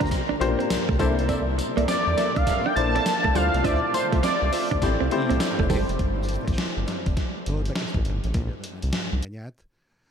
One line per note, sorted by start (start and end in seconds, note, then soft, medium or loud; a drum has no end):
0.00 0.09 D2 loud
0.00 0.40 A#3 medium
0.00 0.41 D4 medium
0.00 0.07 D4 medium
0.00 0.41 F4 medium
0.00 0.41 G4 medium
0.00 0.41 C5 medium
0.00 0.12 A#5 loud
0.00 kick loud
0.00 closed hi-hat soft
0.11 kick medium
0.11 snare medium
0.11 closed hi-hat medium
0.11 tambourine medium
0.29 0.35 A#1 medium
0.29 0.36 D4 medium
0.40 0.56 A#1 loud
0.40 0.98 A#3 loud
0.40 0.98 D4 medium
0.40 0.99 F4 medium
0.40 1.00 G4 medium
0.40 0.99 C5 loud
0.40 muted clean electric guitar stroke soft
0.40 closed hi-hat medium
0.59 0.65 C4 medium
0.59 closed hi-hat soft
0.70 0.78 C2 soft
0.70 muted clean electric guitar stroke soft
0.70 snare loud
0.70 closed hi-hat medium
0.70 tambourine loud
0.89 0.97 C2 medium
0.89 0.95 A3 medium
0.89 kick loud
0.99 1.61 C2 loud
0.99 1.11 G3 medium
0.99 1.97 A#3 loud
0.99 1.97 D4 medium
0.99 1.97 E4 medium
0.99 1.15 A4 medium
0.99 1.97 A4 medium
0.99 1.15 A#4 medium
0.99 1.97 C5 loud
0.99 1.15 D5 medium
0.99 1.15 E5 medium
0.99 kick loud
0.99 closed hi-hat medium
0.99 tambourine medium
1.19 closed hi-hat medium
1.28 1.40 C4 medium
1.28 1.44 A4 loud
1.28 1.44 A#4 medium
1.28 1.44 D5 medium
1.28 1.45 E5 loud
1.28 kick loud
1.28 closed hi-hat medium
1.28 tambourine medium
1.58 muted clean electric guitar stroke soft
1.58 closed hi-hat medium
1.58 tambourine medium
1.77 1.86 C2 loud
1.77 1.83 A#3 loud
1.77 1.86 A4 medium
1.77 1.86 A#4 medium
1.77 1.86 D5 medium
1.77 1.86 E5 medium
1.77 closed hi-hat medium
1.88 1.99 C4 medium
1.88 2.38 D5 medium
1.88 snare loud
1.88 closed hi-hat medium
1.88 tambourine loud
2.07 2.15 E2 medium
2.17 2.33 A4 medium
2.17 2.33 A#4 medium
2.17 2.33 D5 medium
2.17 2.33 E5 medium
2.17 muted clean electric guitar stroke soft
2.17 snare medium
2.17 closed hi-hat medium
2.17 tambourine medium
2.36 2.45 C2 loud
2.36 2.43 D4 medium
2.36 2.67 F5 loud
2.36 kick loud
2.36 closed hi-hat medium
2.46 2.62 A4 medium
2.46 2.62 A#4 medium
2.46 2.62 D5 medium
2.46 2.62 E5 medium
2.46 kick medium
2.46 snare medium
2.46 closed hi-hat medium
2.46 tambourine medium
2.66 2.72 D4 medium
2.66 2.75 G5 loud
2.76 2.99 A#1 loud
2.76 3.35 A#3 medium
2.76 3.33 D4 medium
2.76 3.34 E4 medium
2.76 3.35 A4 medium
2.76 3.34 C5 medium
2.76 3.37 A5 loud
2.76 muted clean electric guitar stroke soft
2.76 closed hi-hat medium
2.95 3.02 C4 medium
2.95 3.03 A4 medium
2.95 3.03 A#4 medium
2.95 3.04 D5 medium
2.95 3.04 E5 medium
2.95 closed hi-hat medium
3.06 muted clean electric guitar stroke soft
3.06 snare loud
3.06 closed hi-hat medium
3.06 tambourine loud
3.24 3.33 C2 medium
3.24 3.31 A3 medium
3.24 kick medium
3.35 3.50 D2 loud
3.35 3.46 G3 medium
3.35 4.32 A3 medium
3.35 4.32 D4 medium
3.35 4.32 E4 medium
3.35 4.33 F4 medium
3.35 4.33 C5 medium
3.35 3.66 F5 loud
3.35 closed hi-hat medium
3.35 tambourine medium
3.54 3.62 C2 loud
3.54 closed hi-hat soft
3.64 3.79 D2 loud
3.64 3.75 D4 medium
3.64 3.80 F4 loud
3.64 3.80 C5 medium
3.64 3.94 D5 loud
3.64 3.80 E5 loud
3.64 kick loud
3.64 closed hi-hat medium
3.64 tambourine medium
3.94 4.07 C5 medium
3.94 muted clean electric guitar stroke soft
3.94 closed hi-hat medium
3.94 tambourine medium
4.12 4.21 C2 medium
4.12 4.19 A3 medium
4.12 4.21 F4 medium
4.12 4.21 C5 medium
4.12 4.21 E5 medium
4.12 kick loud
4.12 closed hi-hat medium
4.23 4.34 C4 medium
4.23 4.78 D5 medium
4.23 snare loud
4.23 closed hi-hat medium
4.23 tambourine loud
4.42 4.50 C2 medium
4.52 4.68 F4 medium
4.52 4.68 C5 medium
4.52 4.68 E5 medium
4.52 muted clean electric guitar stroke soft
4.52 open hi-hat medium
4.52 tambourine medium
4.71 4.80 D2 loud
4.71 4.78 D4 medium
4.71 kick loud
4.82 4.97 A1 loud
4.82 5.07 A3 medium
4.82 5.07 C4 medium
4.82 5.08 E4 medium
4.82 5.08 G4 medium
4.82 5.08 C5 medium
4.82 kick loud
4.82 snare medium
4.82 closed hi-hat medium
4.82 tambourine medium
5.00 5.09 C2 medium
5.00 5.07 C4 medium
5.11 5.86 A3 medium
5.11 5.86 C4 medium
5.11 5.87 E4 medium
5.11 5.87 G4 medium
5.11 5.87 C5 loud
5.11 muted clean electric guitar stroke soft
5.11 closed hi-hat medium
5.30 5.39 C2 medium
5.30 5.36 C4 medium
5.30 closed hi-hat soft
5.40 muted clean electric guitar stroke soft
5.40 snare loud
5.40 closed hi-hat medium
5.40 tambourine loud
5.59 5.68 F1 medium
5.59 5.66 A3 medium
5.59 kick loud
5.70 5.85 G1 medium
5.70 5.81 G3 medium
5.70 5.86 A4 medium
5.70 5.86 C5 medium
5.70 5.86 G5 medium
5.70 kick medium
5.70 open hi-hat medium
5.70 tambourine medium
5.89 5.97 F1 medium
5.89 closed hi-hat medium
5.99 6.38 G1 medium
5.99 kick loud
5.99 closed hi-hat medium
6.29 closed hi-hat medium
6.48 6.56 A#1 medium
6.48 kick medium
6.48 closed hi-hat medium
6.58 snare loud
6.58 closed hi-hat medium
6.77 6.85 G1 medium
6.88 snare medium
6.88 closed hi-hat medium
7.06 7.15 F1 medium
7.06 kick medium
7.06 closed hi-hat soft
7.17 kick medium
7.17 snare medium
7.17 closed hi-hat medium
7.46 7.70 G1 medium
7.46 closed hi-hat medium
7.65 closed hi-hat soft
7.76 snare loud
7.76 closed hi-hat medium
7.94 8.03 A1 medium
7.94 kick medium
8.05 8.20 G1 medium
8.05 closed hi-hat medium
8.24 8.33 A1 medium
8.24 closed hi-hat soft
8.34 8.49 A#1 loud
8.34 kick loud
8.34 closed hi-hat medium
8.64 closed hi-hat medium
8.82 8.92 C2 medium
8.82 closed hi-hat medium
8.93 snare loud
8.93 closed hi-hat medium
9.13 9.21 C2 medium